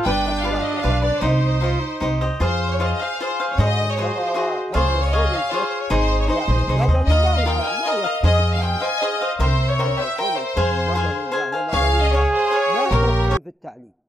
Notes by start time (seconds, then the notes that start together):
0.05 G1 D4 F4 G4 B4 D5 G5
0.42 F4 G4 B4 D5 F5
0.62 D#5
0.79 F5
0.83 B1 F4 G4 B4 D5
1.02 G4 B4 D5
1.18 C2 D#4 G4 C5
1.23 D#4 D#5
1.61 D#4 F4 G4 C5 D#5
1.80 D#4
2.00 C2 D#4 G4 C5 D#5
2.21 G4 C5 D#5
2.40 F2 F4 G#4 C5 F5
2.72 C#5
2.80 F4 G#4 C5 D#5 F5
2.99 G#4 C5 F5
3.20 F4 G#4 C5 F5
3.40 G#4 C5 F5
3.52 C#5
3.58 G#2 F#4 G#4 C5 D#5
3.90 C#5
3.97 F#4 G#4 C5 D#5
4.34 F#4 G#4 C5 D#5
4.74 C#2 F4 G#4 C5 C#5 F5
5.04 C#5
5.11 F4 G#4 C#5 D#5 F5
5.34 G#4 C#5 F5
5.51 F4 G#4 C5 C#5 F5
5.82 C#5
5.90 G#1 D#4 G#4 C5 D#5
6.20 C#5
6.27 D#4 G#4 C5 D#5
6.48 A#1 G#4 C5 D#5
6.68 C2 D#4 G#4 C5 D#5
6.88 D#2 G#4 C5 D#5
7.07 D#2 F4 A#4 D#5
7.11 F5
7.37 F5
7.46 F4 A#4 D#5 F5 G5
7.64 A#4 D#5 F5 G#5
7.85 F4 A#4 D#5 F5
8.04 A#4 D#5 F5
8.23 F2 G#4 C5 D#5 F5
8.53 F5
8.61 G#4 C5 D#5 F5 G5
8.80 C5 D#5 F5 G#5
9.01 G#4 C5 D#5 F5
9.21 C5 D#5 F5
9.39 C2 A#4 C5 E5 G5
9.67 C#5
9.79 A#4 C5 E5 G5
9.98 C5 E5 G5
10.18 A#4 C5 E5 G5
10.37 C5
10.57 F2 G#4 C5 F5 G#5
10.95 G#4 C5 F5 G#5
11.32 G#4 C5 F5 G#5
11.52 C5 F5 G#5
11.72 C#2 G#4 C#5 F5 G#5
12.02 D#5
12.11 G#4 C#5 F5 G#5
12.33 C5
12.51 G#4 C#5 F5 G#5
12.86 F#4
12.91 A#1 G4 A#4 C#5 F5
13.28 A#4 C#5 F5 G#5